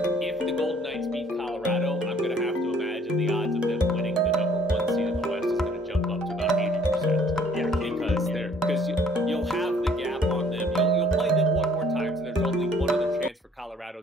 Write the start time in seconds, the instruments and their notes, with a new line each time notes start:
Already playing: balafon A4
0.04 balafon F4, kalimba C5
0.40 balafon C4, kalimba A4
0.58 kalimba A#4, balafon D5
0.94 balafon A#3
1.12 balafon D5
1.30 balafon F4
1.48 balafon F5
1.65 balafon F3, kalimba C5
2.01 balafon A4, kalimba A4
2.19 balafon F4, kalimba G4
2.37 kalimba F4
2.55 balafon C4
2.74 balafon G4, kalimba G4
3.09 balafon D#3, kalimba F4
3.27 balafon G4, kalimba G4
3.45 balafon A#3
3.63 kalimba A#4, balafon A#4
3.81 balafon F3 C5, kalimba C5, calabash thump
3.90 calabash click
3.98 balafon D5
4.16 kalimba D#5
4.25 calabash thump
4.34 balafon F3 C5, kalimba D5, calabash click
4.70 balafon A4, kalimba C5, calabash thump
4.80 kalimba C5, calabash click
4.88 balafon A#3, kalimba A#4
5.06 balafon D#5
5.14 calabash thump
5.24 kalimba G4, balafon D5, calabash click
5.42 balafon F4, kalimba F4
5.51 calabash click
5.60 balafon D#5, calabash thump, calabash click
5.95 balafon F3, calabash thump
6.04 calabash click
6.21 balafon G5
6.30 balafon F5
6.39 balafon D#5, kalimba D#5, calabash thump
6.48 balafon F3 D5, kalimba D5, calabash click
6.58 balafon F5
6.66 balafon D#5
6.74 balafon D5
6.84 balafon C5, kalimba C5, calabash thump
6.92 kalimba C5, balafon D5, calabash click
7.01 balafon D#3 C5, kalimba A#4
7.10 balafon A#4
7.19 balafon A4
7.28 balafon A#4, calabash thump
7.36 balafon A4, kalimba A#4, calabash click
7.45 balafon G4
7.54 balafon A#3 A#4, kalimba G4
7.64 balafon A4, calabash click
7.73 balafon G4, calabash thump, calabash click
7.81 balafon F4
7.91 balafon D#4
8.00 balafon D4
8.08 balafon F3 C5, calabash thump
8.17 calabash click
8.26 balafon D5
8.53 calabash thump
8.62 balafon F3 C5, kalimba D5, calabash click
8.97 balafon A4, kalimba C5, calabash thump
9.06 calabash click
9.15 balafon A#3, kalimba A#4
9.34 balafon D#5
9.43 calabash thump
9.51 kalimba F4, balafon D5, calabash click
9.69 balafon F4
9.78 calabash click
9.87 balafon D#5, calabash thump, calabash click
10.05 kalimba G4
10.22 balafon F3 C5, kalimba A4, calabash thump
10.31 calabash click
10.40 balafon D5
10.58 kalimba C5, calabash click
10.67 calabash thump
10.75 balafon F3 C5, kalimba D#5, calabash click
11.02 calabash click
11.11 balafon A4, kalimba D5, calabash thump
11.20 calabash click
11.29 balafon D#3, kalimba D#5, calabash click
11.46 balafon A4
11.55 calabash thump
11.64 balafon G4, calabash click
11.74 calabash click
11.82 balafon A#3
12.00 balafon A4
12.09 calabash click
12.36 balafon F3, kalimba G4, calabash thump
12.45 calabash click
12.53 kalimba F4, calabash click
12.63 calabash click
12.72 balafon G4, kalimba A4
12.81 calabash thump
12.88 balafon F4 A4, kalimba D5, calabash click
12.99 calabash click
13.23 kalimba C5